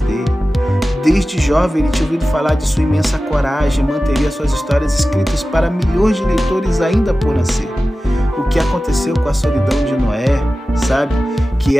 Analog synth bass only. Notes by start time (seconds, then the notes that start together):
0.41 G1
0.68 G2
0.82 G1
1.10 G1
1.38 G1
1.52 G1
1.79 G1
1.93 G1
2.21 G1
2.63 G1
2.91 G2
3.05 G1
3.32 G1
3.60 G1
3.74 G1
4.02 G1
4.16 G1
4.43 G1
4.85 G1
5.13 G2
5.27 G1
5.55 G1
5.82 F1
5.96 F1
6.24 F1
6.38 F1
6.65 F1
7.07 F1
7.35 F2
7.49 F1
7.77 F1
8.05 G1
8.18 G1
8.46 G1
8.60 G1
8.88 G1
9.29 G1
9.57 G2
9.71 G1
9.99 G1
10.27 A#1
10.41 A#1
10.68 A#1
10.82 A#1
11.10 A#1
11.52 A#1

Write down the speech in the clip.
dele. Desde jovem, ele tinha ouvido falar de sua imensa coragem e manteria suas histórias escritas para milhões de leitores ainda por nascer. O que aconteceu com a solidão de Noé, sabe? Que